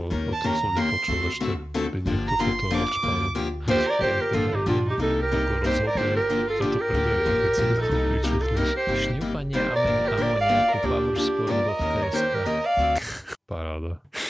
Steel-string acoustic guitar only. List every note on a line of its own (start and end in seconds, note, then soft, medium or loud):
0.10 0.31 D#3 medium
0.10 0.32 A#3 medium
0.10 0.32 C#4 medium
0.10 0.32 G4 medium
0.10 0.32 A#4 medium
0.44 0.55 D#3 medium
0.44 0.55 A#3 medium
0.44 0.55 C#4 medium
0.44 0.55 G4 medium
0.44 0.55 A#4 medium
0.76 0.87 D#3 medium
0.76 0.87 A#3 medium
0.76 0.88 C#4 medium
0.76 0.88 G4 medium
0.76 0.88 A#4 loud
1.08 1.29 D3 medium
1.08 1.29 A3 medium
1.08 1.29 C4 medium
1.08 1.30 F#4 medium
1.08 1.30 A4 medium
1.40 1.52 D3 medium
1.40 1.52 A3 loud
1.40 1.52 C4 medium
1.40 1.52 F#4 loud
1.40 1.53 A4 medium
1.74 1.85 D3 loud
1.74 1.85 A3 loud
1.74 1.85 C4 loud
1.74 1.86 F#4 loud
1.74 1.86 A4 loud
2.06 2.27 D3 medium
2.06 2.27 F3 medium
2.06 2.27 A#3 medium
2.06 2.27 D4 medium
2.06 2.27 G4 medium
2.39 2.50 D3 medium
2.39 2.50 F3 loud
2.39 2.51 A#3 loud
2.39 2.50 D4 loud
2.39 2.51 G4 loud
2.70 2.82 D3 medium
2.70 2.82 F3 loud
2.70 2.82 A#3 loud
2.70 2.83 D4 loud
2.70 2.83 G4 loud
3.02 3.24 D3 medium
3.02 3.24 F3 medium
3.02 3.24 A#3 medium
3.02 3.24 D4 medium
3.02 3.25 G4 medium
3.35 3.47 D3 medium
3.35 3.47 F3 medium
3.35 3.47 A#3 medium
3.35 3.47 D4 loud
3.35 3.47 G4 loud
3.67 3.79 D3 loud
3.67 3.79 F3 loud
3.67 3.80 A#3 loud
3.67 3.79 D4 loud
3.67 3.80 G4 loud
4.02 4.22 D3 medium
4.02 4.22 F3 medium
4.02 4.22 A#3 medium
4.02 4.23 D4 medium
4.02 4.23 G4 medium
4.33 4.45 D3 medium
4.33 4.45 F3 medium
4.33 4.45 A#3 medium
4.33 4.45 D4 medium
4.33 4.45 G4 medium
4.66 4.77 D3 medium
4.66 4.77 F3 medium
4.66 4.78 A#3 medium
4.66 4.78 D4 medium
4.66 4.78 G4 medium
4.99 5.19 C3 medium
4.99 5.20 G3 medium
4.99 5.20 A#3 medium
4.99 5.20 D#4 medium
4.99 5.20 G4 medium
5.31 5.42 C3 medium
5.31 5.42 G3 medium
5.31 5.43 A#3 medium
5.31 5.43 D#4 medium
5.31 5.43 G4 medium
5.64 5.75 C3 medium
5.64 5.75 G3 medium
5.64 5.75 A#3 medium
5.64 5.76 D#4 medium
5.64 5.75 G4 medium
5.97 6.17 D3 medium
5.97 6.17 F3 medium
5.97 6.18 A#3 medium
5.97 6.18 D4 medium
5.97 6.18 G4 medium
6.30 6.40 D3 medium
6.30 6.40 F3 medium
6.30 6.40 A#3 medium
6.30 6.41 D4 medium
6.30 6.41 G4 medium
6.62 6.73 D3 medium
6.62 6.73 F3 medium
6.62 6.73 A#3 medium
6.62 6.73 D4 medium
6.62 6.73 G4 medium
6.94 7.15 D3 medium
6.94 7.15 F3 medium
6.94 7.15 A#3 medium
6.94 7.15 D4 medium
6.94 7.15 G4 medium
7.26 7.37 D3 medium
7.26 7.37 F3 medium
7.26 7.38 A#3 medium
7.26 7.37 D4 medium
7.26 7.37 G4 medium
7.58 7.69 D3 medium
7.58 7.69 F3 medium
7.58 7.70 A#3 medium
7.58 7.70 D4 medium
7.58 7.70 G4 loud
7.91 8.12 C3 medium
7.91 8.12 G3 medium
7.91 8.12 A#3 medium
7.91 8.12 D#4 medium
7.91 8.12 G4 medium
8.24 8.35 C3 medium
8.24 8.35 G3 medium
8.24 8.35 A#3 medium
8.24 8.35 D#4 medium
8.24 8.35 G4 medium
8.57 8.68 C3 medium
8.57 8.67 G3 medium
8.57 8.67 A#3 loud
8.57 8.68 D#4 medium
8.57 8.68 G4 medium
8.88 9.09 C3 medium
8.88 9.09 G3 medium
8.88 9.09 A#3 medium
8.88 9.09 D#4 medium
8.88 9.09 G4 medium
9.21 9.32 C3 medium
9.21 9.32 G3 medium
9.21 9.32 A#3 medium
9.21 9.32 D#4 medium
9.21 9.32 G4 medium
9.53 9.64 C3 medium
9.53 9.65 G3 medium
9.53 9.65 A#3 medium
9.53 9.65 D#4 medium
9.53 9.65 G4 medium
9.87 10.07 D3 medium
9.87 10.07 F3 medium
9.87 10.07 A#3 medium
9.87 10.07 D4 medium
9.87 10.07 G4 medium
10.17 10.29 D3 medium
10.17 10.29 F3 medium
10.17 10.29 A#3 medium
10.17 10.29 D4 medium
10.17 10.29 G4 medium
10.48 10.61 D3 medium
10.48 10.61 F3 medium
10.48 10.61 A#3 loud
10.48 10.61 D4 loud
10.48 10.61 G4 loud
10.82 11.04 D3 medium
10.82 11.03 F3 medium
10.82 11.03 A#3 medium
10.82 11.04 D4 medium
10.82 11.04 G4 medium
11.15 11.27 D3 medium
11.15 11.27 F3 medium
11.15 11.27 A#3 medium
11.15 11.27 D4 medium
11.15 11.27 G4 medium
11.47 11.59 D3 medium
11.47 11.59 F3 medium
11.47 11.59 A#3 medium
11.47 11.59 D4 medium
11.47 11.59 G4 loud
11.81 12.01 D#3 medium
11.81 12.01 A#3 medium
11.81 12.01 C#4 medium
11.81 12.02 G4 medium
11.81 12.01 A#4 medium
12.13 12.24 D#3 medium
12.13 12.24 A#3 medium
12.13 12.24 C#4 medium
12.13 12.24 G4 medium
12.13 12.24 A#4 medium
12.46 12.56 D#3 medium
12.46 12.57 A#3 medium
12.46 12.57 C#4 medium
12.46 12.57 G4 loud
12.46 12.57 A#4 medium
12.78 12.98 D3 medium
12.78 12.98 A3 medium
12.78 12.98 C4 medium
12.78 12.98 F#4 medium
12.78 12.98 A4 medium